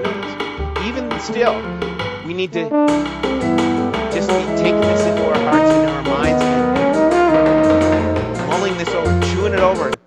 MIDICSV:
0, 0, Header, 1, 5, 480
1, 0, Start_track
1, 0, Tempo, 352734
1, 72, Time_signature, 4, 2, 24, 8
1, 13529, End_track
2, 0, Start_track
2, 0, Title_t, "Grand piano"
2, 0, Program_c, 0, 0
2, 74, Note_on_c, 0, 55, 70
2, 80, Note_on_c, 0, 67, 69
2, 270, Note_off_c, 0, 55, 0
2, 274, Note_off_c, 0, 67, 0
2, 322, Note_on_c, 0, 62, 68
2, 324, Note_on_c, 0, 74, 67
2, 713, Note_off_c, 0, 62, 0
2, 714, Note_off_c, 0, 74, 0
2, 800, Note_on_c, 0, 67, 76
2, 807, Note_on_c, 0, 79, 72
2, 1192, Note_off_c, 0, 67, 0
2, 1196, Note_off_c, 0, 79, 0
2, 1272, Note_on_c, 0, 62, 64
2, 1274, Note_on_c, 0, 74, 68
2, 1470, Note_off_c, 0, 62, 0
2, 1471, Note_off_c, 0, 74, 0
2, 1509, Note_on_c, 0, 67, 61
2, 1515, Note_on_c, 0, 79, 65
2, 1709, Note_off_c, 0, 67, 0
2, 1712, Note_off_c, 0, 79, 0
2, 1749, Note_on_c, 0, 57, 77
2, 1754, Note_on_c, 0, 69, 69
2, 2146, Note_off_c, 0, 57, 0
2, 2149, Note_off_c, 0, 69, 0
2, 2223, Note_on_c, 0, 53, 81
2, 2228, Note_on_c, 0, 65, 86
2, 2623, Note_off_c, 0, 53, 0
2, 2626, Note_off_c, 0, 65, 0
2, 2716, Note_on_c, 0, 59, 72
2, 2723, Note_on_c, 0, 71, 78
2, 2913, Note_off_c, 0, 59, 0
2, 2918, Note_off_c, 0, 71, 0
2, 3920, Note_on_c, 0, 52, 78
2, 3924, Note_on_c, 0, 64, 85
2, 3929, Note_on_c, 0, 76, 73
2, 4313, Note_off_c, 0, 52, 0
2, 4316, Note_off_c, 0, 64, 0
2, 4318, Note_off_c, 0, 76, 0
2, 4396, Note_on_c, 0, 55, 70
2, 4397, Note_on_c, 0, 67, 72
2, 4399, Note_on_c, 0, 69, 64
2, 4594, Note_off_c, 0, 55, 0
2, 4595, Note_off_c, 0, 67, 0
2, 4596, Note_off_c, 0, 69, 0
2, 4643, Note_on_c, 0, 52, 88
2, 4646, Note_on_c, 0, 64, 89
2, 4650, Note_on_c, 0, 76, 97
2, 5035, Note_off_c, 0, 52, 0
2, 5037, Note_off_c, 0, 64, 0
2, 5039, Note_off_c, 0, 76, 0
2, 5114, Note_on_c, 0, 55, 71
2, 5123, Note_on_c, 0, 67, 72
2, 5128, Note_on_c, 0, 69, 75
2, 5510, Note_off_c, 0, 55, 0
2, 5515, Note_off_c, 0, 67, 0
2, 5518, Note_off_c, 0, 69, 0
2, 5598, Note_on_c, 0, 56, 77
2, 5598, Note_on_c, 0, 68, 75
2, 5607, Note_on_c, 0, 71, 69
2, 5992, Note_off_c, 0, 56, 0
2, 5992, Note_off_c, 0, 68, 0
2, 5997, Note_off_c, 0, 71, 0
2, 6075, Note_on_c, 0, 52, 85
2, 6085, Note_on_c, 0, 64, 79
2, 6085, Note_on_c, 0, 76, 85
2, 6470, Note_off_c, 0, 52, 0
2, 6476, Note_off_c, 0, 64, 0
2, 6476, Note_off_c, 0, 76, 0
2, 6559, Note_on_c, 0, 58, 72
2, 6563, Note_on_c, 0, 70, 83
2, 6566, Note_on_c, 0, 73, 78
2, 6756, Note_off_c, 0, 58, 0
2, 6759, Note_off_c, 0, 70, 0
2, 6760, Note_off_c, 0, 73, 0
2, 6796, Note_on_c, 0, 52, 74
2, 6801, Note_on_c, 0, 64, 80
2, 6804, Note_on_c, 0, 76, 71
2, 6994, Note_off_c, 0, 52, 0
2, 6997, Note_off_c, 0, 64, 0
2, 6999, Note_off_c, 0, 76, 0
2, 7030, Note_on_c, 0, 58, 71
2, 7035, Note_on_c, 0, 70, 77
2, 7038, Note_on_c, 0, 73, 73
2, 7427, Note_off_c, 0, 58, 0
2, 7430, Note_off_c, 0, 70, 0
2, 7432, Note_off_c, 0, 73, 0
2, 7520, Note_on_c, 0, 51, 85
2, 7528, Note_on_c, 0, 63, 89
2, 7529, Note_on_c, 0, 75, 85
2, 7716, Note_off_c, 0, 51, 0
2, 7721, Note_off_c, 0, 63, 0
2, 7721, Note_off_c, 0, 75, 0
2, 7756, Note_on_c, 0, 51, 80
2, 7762, Note_on_c, 0, 63, 81
2, 7768, Note_on_c, 0, 75, 78
2, 8151, Note_off_c, 0, 51, 0
2, 8154, Note_off_c, 0, 63, 0
2, 8157, Note_off_c, 0, 75, 0
2, 8234, Note_on_c, 0, 54, 62
2, 8238, Note_on_c, 0, 66, 62
2, 8247, Note_on_c, 0, 70, 70
2, 8432, Note_off_c, 0, 54, 0
2, 8435, Note_off_c, 0, 66, 0
2, 8440, Note_off_c, 0, 70, 0
2, 8478, Note_on_c, 0, 51, 92
2, 8481, Note_on_c, 0, 63, 101
2, 8487, Note_on_c, 0, 75, 99
2, 8872, Note_off_c, 0, 51, 0
2, 8873, Note_off_c, 0, 63, 0
2, 8877, Note_off_c, 0, 75, 0
2, 8959, Note_on_c, 0, 54, 67
2, 8967, Note_on_c, 0, 66, 67
2, 8968, Note_on_c, 0, 70, 79
2, 9352, Note_off_c, 0, 54, 0
2, 9357, Note_off_c, 0, 66, 0
2, 9357, Note_off_c, 0, 70, 0
2, 9439, Note_on_c, 0, 55, 75
2, 9443, Note_on_c, 0, 67, 76
2, 9447, Note_on_c, 0, 70, 83
2, 9832, Note_off_c, 0, 55, 0
2, 9834, Note_off_c, 0, 67, 0
2, 9836, Note_off_c, 0, 70, 0
2, 9917, Note_on_c, 0, 51, 87
2, 9918, Note_on_c, 0, 63, 85
2, 9922, Note_on_c, 0, 75, 89
2, 10310, Note_off_c, 0, 51, 0
2, 10311, Note_off_c, 0, 63, 0
2, 10313, Note_off_c, 0, 75, 0
2, 10398, Note_on_c, 0, 57, 75
2, 10404, Note_on_c, 0, 69, 75
2, 10406, Note_on_c, 0, 72, 84
2, 10594, Note_off_c, 0, 57, 0
2, 10597, Note_off_c, 0, 69, 0
2, 10598, Note_off_c, 0, 72, 0
2, 10632, Note_on_c, 0, 53, 73
2, 10635, Note_on_c, 0, 65, 80
2, 10636, Note_on_c, 0, 77, 79
2, 10830, Note_off_c, 0, 53, 0
2, 10832, Note_off_c, 0, 65, 0
2, 10832, Note_off_c, 0, 77, 0
2, 10873, Note_on_c, 0, 57, 63
2, 10875, Note_on_c, 0, 69, 71
2, 10879, Note_on_c, 0, 72, 72
2, 11267, Note_off_c, 0, 57, 0
2, 11268, Note_off_c, 0, 69, 0
2, 11271, Note_off_c, 0, 72, 0
2, 11360, Note_on_c, 0, 53, 80
2, 11364, Note_on_c, 0, 77, 80
2, 11365, Note_on_c, 0, 65, 79
2, 11554, Note_off_c, 0, 53, 0
2, 11557, Note_off_c, 0, 65, 0
2, 11557, Note_off_c, 0, 77, 0
2, 11589, Note_on_c, 0, 53, 73
2, 11595, Note_on_c, 0, 65, 80
2, 11601, Note_on_c, 0, 77, 81
2, 11984, Note_off_c, 0, 53, 0
2, 11988, Note_off_c, 0, 65, 0
2, 11991, Note_off_c, 0, 77, 0
2, 12072, Note_on_c, 0, 58, 65
2, 12076, Note_on_c, 0, 70, 71
2, 12081, Note_on_c, 0, 74, 71
2, 12269, Note_off_c, 0, 58, 0
2, 12271, Note_off_c, 0, 70, 0
2, 12275, Note_off_c, 0, 74, 0
2, 12315, Note_on_c, 0, 53, 87
2, 12318, Note_on_c, 0, 65, 93
2, 12320, Note_on_c, 0, 77, 82
2, 12708, Note_off_c, 0, 53, 0
2, 12709, Note_off_c, 0, 65, 0
2, 12710, Note_off_c, 0, 77, 0
2, 12797, Note_on_c, 0, 58, 72
2, 12797, Note_on_c, 0, 70, 70
2, 12805, Note_on_c, 0, 74, 73
2, 13188, Note_off_c, 0, 58, 0
2, 13188, Note_off_c, 0, 70, 0
2, 13193, Note_off_c, 0, 74, 0
2, 13270, Note_on_c, 0, 57, 70
2, 13275, Note_on_c, 0, 69, 74
2, 13278, Note_on_c, 0, 72, 75
2, 13529, Note_off_c, 0, 57, 0
2, 13529, Note_off_c, 0, 69, 0
2, 13529, Note_off_c, 0, 72, 0
2, 13529, End_track
3, 0, Start_track
3, 0, Title_t, "Trombone"
3, 0, Program_c, 1, 57
3, 3443, Note_on_c, 1, 57, 74
3, 3664, Note_off_c, 1, 57, 0
3, 3684, Note_on_c, 1, 62, 92
3, 4128, Note_off_c, 1, 62, 0
3, 4398, Note_on_c, 1, 60, 78
3, 4633, Note_on_c, 1, 59, 88
3, 4653, Note_off_c, 1, 60, 0
3, 5291, Note_off_c, 1, 59, 0
3, 5299, Note_on_c, 1, 55, 59
3, 5338, Note_on_c, 1, 57, 83
3, 5358, Note_off_c, 1, 55, 0
3, 5578, Note_on_c, 1, 55, 83
3, 5599, Note_off_c, 1, 57, 0
3, 5816, Note_off_c, 1, 55, 0
3, 5824, Note_on_c, 1, 54, 95
3, 5936, Note_off_c, 1, 54, 0
3, 6054, Note_on_c, 1, 56, 92
3, 7212, Note_off_c, 1, 56, 0
3, 7263, Note_on_c, 1, 58, 84
3, 7494, Note_off_c, 1, 58, 0
3, 7505, Note_on_c, 1, 63, 105
3, 7958, Note_off_c, 1, 63, 0
3, 8235, Note_on_c, 1, 61, 85
3, 8371, Note_off_c, 1, 61, 0
3, 8400, Note_on_c, 1, 58, 77
3, 8473, Note_on_c, 1, 59, 109
3, 8493, Note_off_c, 1, 58, 0
3, 9193, Note_on_c, 1, 61, 95
3, 9214, Note_off_c, 1, 59, 0
3, 9434, Note_on_c, 1, 63, 105
3, 9454, Note_off_c, 1, 61, 0
3, 9673, Note_on_c, 1, 65, 122
3, 9694, Note_off_c, 1, 63, 0
3, 9911, Note_on_c, 1, 63, 107
3, 9931, Note_off_c, 1, 65, 0
3, 11352, Note_off_c, 1, 63, 0
3, 13529, End_track
4, 0, Start_track
4, 0, Title_t, "Upright bass"
4, 0, Program_c, 2, 32
4, 0, Note_on_c, 2, 31, 78
4, 714, Note_off_c, 2, 31, 0
4, 779, Note_on_c, 2, 38, 82
4, 1457, Note_off_c, 2, 38, 0
4, 1504, Note_on_c, 2, 38, 75
4, 2633, Note_off_c, 2, 38, 0
4, 2711, Note_on_c, 2, 31, 76
4, 3161, Note_off_c, 2, 31, 0
4, 3917, Note_on_c, 2, 36, 80
4, 4588, Note_off_c, 2, 36, 0
4, 4627, Note_on_c, 2, 43, 90
4, 5302, Note_off_c, 2, 43, 0
4, 5346, Note_on_c, 2, 37, 82
4, 6474, Note_off_c, 2, 37, 0
4, 6544, Note_on_c, 2, 42, 82
4, 6997, Note_off_c, 2, 42, 0
4, 7030, Note_on_c, 2, 37, 71
4, 7257, Note_off_c, 2, 37, 0
4, 7272, Note_on_c, 2, 35, 73
4, 8396, Note_off_c, 2, 35, 0
4, 8473, Note_on_c, 2, 39, 96
4, 9145, Note_off_c, 2, 39, 0
4, 9187, Note_on_c, 2, 36, 80
4, 10313, Note_off_c, 2, 36, 0
4, 10386, Note_on_c, 2, 41, 85
4, 11060, Note_off_c, 2, 41, 0
4, 11099, Note_on_c, 2, 34, 82
4, 12227, Note_off_c, 2, 34, 0
4, 12301, Note_on_c, 2, 41, 89
4, 12975, Note_off_c, 2, 41, 0
4, 13018, Note_on_c, 2, 38, 84
4, 13529, Note_off_c, 2, 38, 0
4, 13529, End_track
5, 0, Start_track
5, 0, Title_t, "Drums"
5, 63, Note_on_c, 9, 65, 61
5, 70, Note_on_c, 9, 60, 64
5, 199, Note_off_c, 9, 65, 0
5, 206, Note_off_c, 9, 60, 0
5, 309, Note_on_c, 9, 65, 66
5, 314, Note_on_c, 9, 60, 35
5, 445, Note_off_c, 9, 65, 0
5, 450, Note_off_c, 9, 60, 0
5, 544, Note_on_c, 9, 65, 83
5, 547, Note_on_c, 9, 60, 54
5, 680, Note_off_c, 9, 65, 0
5, 683, Note_off_c, 9, 60, 0
5, 1031, Note_on_c, 9, 65, 73
5, 1035, Note_on_c, 9, 60, 68
5, 1167, Note_off_c, 9, 65, 0
5, 1171, Note_off_c, 9, 60, 0
5, 1277, Note_on_c, 9, 60, 31
5, 1413, Note_off_c, 9, 60, 0
5, 1511, Note_on_c, 9, 65, 65
5, 1512, Note_on_c, 9, 60, 60
5, 1512, Note_on_c, 9, 61, 69
5, 1647, Note_off_c, 9, 65, 0
5, 1648, Note_off_c, 9, 60, 0
5, 1648, Note_off_c, 9, 61, 0
5, 1759, Note_on_c, 9, 60, 36
5, 1895, Note_off_c, 9, 60, 0
5, 1990, Note_on_c, 9, 65, 76
5, 2000, Note_on_c, 9, 60, 59
5, 2127, Note_off_c, 9, 65, 0
5, 2136, Note_off_c, 9, 60, 0
5, 2240, Note_on_c, 9, 60, 37
5, 2376, Note_off_c, 9, 60, 0
5, 2473, Note_on_c, 9, 65, 60
5, 2474, Note_on_c, 9, 60, 52
5, 2609, Note_off_c, 9, 65, 0
5, 2611, Note_off_c, 9, 60, 0
5, 2713, Note_on_c, 9, 65, 94
5, 2850, Note_off_c, 9, 65, 0
5, 3918, Note_on_c, 9, 70, 94
5, 3920, Note_on_c, 9, 65, 59
5, 3923, Note_on_c, 9, 60, 61
5, 4054, Note_off_c, 9, 70, 0
5, 4056, Note_off_c, 9, 65, 0
5, 4059, Note_off_c, 9, 60, 0
5, 4158, Note_on_c, 9, 65, 73
5, 4160, Note_on_c, 9, 60, 38
5, 4170, Note_on_c, 9, 70, 28
5, 4294, Note_off_c, 9, 65, 0
5, 4296, Note_off_c, 9, 60, 0
5, 4306, Note_off_c, 9, 70, 0
5, 4399, Note_on_c, 9, 65, 93
5, 4401, Note_on_c, 9, 70, 33
5, 4404, Note_on_c, 9, 60, 56
5, 4535, Note_off_c, 9, 65, 0
5, 4537, Note_off_c, 9, 70, 0
5, 4540, Note_off_c, 9, 60, 0
5, 4640, Note_on_c, 9, 70, 64
5, 4776, Note_off_c, 9, 70, 0
5, 4873, Note_on_c, 9, 65, 89
5, 4874, Note_on_c, 9, 70, 90
5, 4879, Note_on_c, 9, 60, 61
5, 5009, Note_off_c, 9, 65, 0
5, 5010, Note_off_c, 9, 70, 0
5, 5015, Note_off_c, 9, 60, 0
5, 5123, Note_on_c, 9, 70, 25
5, 5124, Note_on_c, 9, 60, 33
5, 5259, Note_off_c, 9, 70, 0
5, 5260, Note_off_c, 9, 60, 0
5, 5357, Note_on_c, 9, 70, 30
5, 5358, Note_on_c, 9, 60, 64
5, 5358, Note_on_c, 9, 61, 75
5, 5364, Note_on_c, 9, 65, 70
5, 5493, Note_off_c, 9, 70, 0
5, 5494, Note_off_c, 9, 60, 0
5, 5494, Note_off_c, 9, 61, 0
5, 5500, Note_off_c, 9, 65, 0
5, 5594, Note_on_c, 9, 70, 78
5, 5599, Note_on_c, 9, 60, 37
5, 5730, Note_off_c, 9, 70, 0
5, 5735, Note_off_c, 9, 60, 0
5, 5839, Note_on_c, 9, 65, 76
5, 5841, Note_on_c, 9, 70, 89
5, 5843, Note_on_c, 9, 60, 63
5, 5975, Note_off_c, 9, 65, 0
5, 5977, Note_off_c, 9, 70, 0
5, 5979, Note_off_c, 9, 60, 0
5, 6085, Note_on_c, 9, 70, 30
5, 6086, Note_on_c, 9, 60, 35
5, 6221, Note_off_c, 9, 70, 0
5, 6222, Note_off_c, 9, 60, 0
5, 6319, Note_on_c, 9, 65, 69
5, 6321, Note_on_c, 9, 60, 54
5, 6323, Note_on_c, 9, 70, 30
5, 6455, Note_off_c, 9, 65, 0
5, 6457, Note_off_c, 9, 60, 0
5, 6459, Note_off_c, 9, 70, 0
5, 6562, Note_on_c, 9, 65, 92
5, 6566, Note_on_c, 9, 70, 74
5, 6698, Note_off_c, 9, 65, 0
5, 6702, Note_off_c, 9, 70, 0
5, 6796, Note_on_c, 9, 70, 91
5, 6800, Note_on_c, 9, 60, 63
5, 6932, Note_off_c, 9, 70, 0
5, 6936, Note_off_c, 9, 60, 0
5, 7033, Note_on_c, 9, 65, 66
5, 7039, Note_on_c, 9, 70, 26
5, 7042, Note_on_c, 9, 60, 33
5, 7169, Note_off_c, 9, 65, 0
5, 7175, Note_off_c, 9, 70, 0
5, 7178, Note_off_c, 9, 60, 0
5, 7274, Note_on_c, 9, 65, 90
5, 7274, Note_on_c, 9, 66, 68
5, 7276, Note_on_c, 9, 70, 29
5, 7282, Note_on_c, 9, 60, 63
5, 7282, Note_on_c, 9, 61, 77
5, 7411, Note_off_c, 9, 65, 0
5, 7411, Note_off_c, 9, 66, 0
5, 7412, Note_off_c, 9, 70, 0
5, 7418, Note_off_c, 9, 60, 0
5, 7418, Note_off_c, 9, 61, 0
5, 7519, Note_on_c, 9, 70, 75
5, 7524, Note_on_c, 9, 60, 37
5, 7655, Note_off_c, 9, 70, 0
5, 7660, Note_off_c, 9, 60, 0
5, 7757, Note_on_c, 9, 65, 62
5, 7762, Note_on_c, 9, 70, 86
5, 7764, Note_on_c, 9, 60, 65
5, 7893, Note_off_c, 9, 65, 0
5, 7898, Note_off_c, 9, 70, 0
5, 7901, Note_off_c, 9, 60, 0
5, 7998, Note_on_c, 9, 65, 69
5, 8003, Note_on_c, 9, 70, 26
5, 8007, Note_on_c, 9, 60, 39
5, 8134, Note_off_c, 9, 65, 0
5, 8139, Note_off_c, 9, 70, 0
5, 8143, Note_off_c, 9, 60, 0
5, 8235, Note_on_c, 9, 65, 83
5, 8243, Note_on_c, 9, 70, 29
5, 8246, Note_on_c, 9, 60, 51
5, 8371, Note_off_c, 9, 65, 0
5, 8379, Note_off_c, 9, 70, 0
5, 8382, Note_off_c, 9, 60, 0
5, 8480, Note_on_c, 9, 70, 73
5, 8617, Note_off_c, 9, 70, 0
5, 8720, Note_on_c, 9, 60, 75
5, 8720, Note_on_c, 9, 70, 86
5, 8722, Note_on_c, 9, 65, 79
5, 8856, Note_off_c, 9, 60, 0
5, 8856, Note_off_c, 9, 70, 0
5, 8858, Note_off_c, 9, 65, 0
5, 8960, Note_on_c, 9, 70, 23
5, 8962, Note_on_c, 9, 60, 34
5, 9096, Note_off_c, 9, 70, 0
5, 9098, Note_off_c, 9, 60, 0
5, 9198, Note_on_c, 9, 65, 73
5, 9198, Note_on_c, 9, 66, 74
5, 9201, Note_on_c, 9, 60, 61
5, 9201, Note_on_c, 9, 61, 69
5, 9202, Note_on_c, 9, 70, 31
5, 9334, Note_off_c, 9, 65, 0
5, 9334, Note_off_c, 9, 66, 0
5, 9337, Note_off_c, 9, 60, 0
5, 9337, Note_off_c, 9, 61, 0
5, 9338, Note_off_c, 9, 70, 0
5, 9437, Note_on_c, 9, 70, 67
5, 9446, Note_on_c, 9, 60, 34
5, 9573, Note_off_c, 9, 70, 0
5, 9582, Note_off_c, 9, 60, 0
5, 9681, Note_on_c, 9, 65, 62
5, 9681, Note_on_c, 9, 70, 87
5, 9685, Note_on_c, 9, 60, 62
5, 9817, Note_off_c, 9, 65, 0
5, 9817, Note_off_c, 9, 70, 0
5, 9821, Note_off_c, 9, 60, 0
5, 9919, Note_on_c, 9, 60, 35
5, 9921, Note_on_c, 9, 70, 29
5, 9993, Note_on_c, 9, 65, 91
5, 10055, Note_off_c, 9, 60, 0
5, 10057, Note_off_c, 9, 70, 0
5, 10129, Note_off_c, 9, 65, 0
5, 10153, Note_on_c, 9, 60, 56
5, 10154, Note_on_c, 9, 66, 96
5, 10157, Note_on_c, 9, 70, 30
5, 10289, Note_off_c, 9, 60, 0
5, 10290, Note_off_c, 9, 66, 0
5, 10293, Note_off_c, 9, 70, 0
5, 10317, Note_on_c, 9, 65, 71
5, 10391, Note_on_c, 9, 70, 73
5, 10453, Note_off_c, 9, 65, 0
5, 10478, Note_on_c, 9, 65, 73
5, 10527, Note_off_c, 9, 70, 0
5, 10614, Note_off_c, 9, 65, 0
5, 10627, Note_on_c, 9, 60, 65
5, 10627, Note_on_c, 9, 66, 81
5, 10632, Note_on_c, 9, 70, 87
5, 10763, Note_off_c, 9, 60, 0
5, 10764, Note_off_c, 9, 66, 0
5, 10769, Note_off_c, 9, 70, 0
5, 10783, Note_on_c, 9, 66, 101
5, 10870, Note_on_c, 9, 60, 34
5, 10871, Note_on_c, 9, 70, 25
5, 10919, Note_off_c, 9, 66, 0
5, 11006, Note_off_c, 9, 60, 0
5, 11008, Note_off_c, 9, 70, 0
5, 11106, Note_on_c, 9, 60, 63
5, 11106, Note_on_c, 9, 61, 77
5, 11107, Note_on_c, 9, 66, 68
5, 11118, Note_on_c, 9, 70, 30
5, 11242, Note_off_c, 9, 60, 0
5, 11242, Note_off_c, 9, 61, 0
5, 11243, Note_off_c, 9, 66, 0
5, 11254, Note_off_c, 9, 70, 0
5, 11344, Note_on_c, 9, 60, 37
5, 11358, Note_on_c, 9, 70, 69
5, 11420, Note_on_c, 9, 66, 73
5, 11480, Note_off_c, 9, 60, 0
5, 11495, Note_off_c, 9, 70, 0
5, 11556, Note_off_c, 9, 66, 0
5, 11581, Note_on_c, 9, 65, 57
5, 11587, Note_on_c, 9, 60, 63
5, 11598, Note_on_c, 9, 70, 89
5, 11718, Note_off_c, 9, 65, 0
5, 11723, Note_off_c, 9, 60, 0
5, 11734, Note_off_c, 9, 70, 0
5, 11827, Note_on_c, 9, 65, 69
5, 11831, Note_on_c, 9, 60, 36
5, 11845, Note_on_c, 9, 70, 28
5, 11963, Note_off_c, 9, 65, 0
5, 11967, Note_off_c, 9, 60, 0
5, 11981, Note_off_c, 9, 70, 0
5, 12068, Note_on_c, 9, 65, 96
5, 12076, Note_on_c, 9, 60, 58
5, 12078, Note_on_c, 9, 70, 30
5, 12204, Note_off_c, 9, 65, 0
5, 12212, Note_off_c, 9, 60, 0
5, 12214, Note_off_c, 9, 70, 0
5, 12318, Note_on_c, 9, 70, 72
5, 12454, Note_off_c, 9, 70, 0
5, 12543, Note_on_c, 9, 65, 82
5, 12552, Note_on_c, 9, 70, 91
5, 12553, Note_on_c, 9, 60, 71
5, 12679, Note_off_c, 9, 65, 0
5, 12688, Note_off_c, 9, 70, 0
5, 12689, Note_off_c, 9, 60, 0
5, 12794, Note_on_c, 9, 60, 34
5, 12796, Note_on_c, 9, 70, 27
5, 12930, Note_off_c, 9, 60, 0
5, 12932, Note_off_c, 9, 70, 0
5, 13027, Note_on_c, 9, 65, 65
5, 13027, Note_on_c, 9, 66, 70
5, 13029, Note_on_c, 9, 70, 32
5, 13033, Note_on_c, 9, 60, 64
5, 13033, Note_on_c, 9, 61, 80
5, 13163, Note_off_c, 9, 65, 0
5, 13163, Note_off_c, 9, 66, 0
5, 13165, Note_off_c, 9, 70, 0
5, 13169, Note_off_c, 9, 60, 0
5, 13169, Note_off_c, 9, 61, 0
5, 13267, Note_on_c, 9, 70, 68
5, 13274, Note_on_c, 9, 60, 37
5, 13403, Note_off_c, 9, 70, 0
5, 13410, Note_off_c, 9, 60, 0
5, 13529, End_track
0, 0, End_of_file